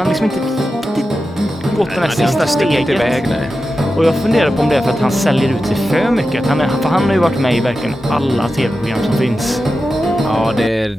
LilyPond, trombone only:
\new Staff \with { instrumentName = "Trombone" } { \time 4/4 \key c \minor \tempo 4 = 112 ees'16 d'16 c'8. bes16 aes8. r4. r16 | f'16 ees'16 d'8. c'16 bes8. r4. r16 | d'16 c'16 bes8. aes16 g8. f16 aes16 g16 b8 c'8~ | c'2. r4 |
\key ees \major r8. aes16 g16 aes16 bes16 ces'16 c'16 d'16 ees'16 f'16 ees'16 d'16 c'16 bes16 | }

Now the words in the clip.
har liksom inte riktigt gått här Nej, det har sista steget. iväg, nej. Och jag funderar på om det är för att han säljer ut sig för mycket. Han är, för han har ju varit med i verkligen alla tv-program som finns. Ja, det,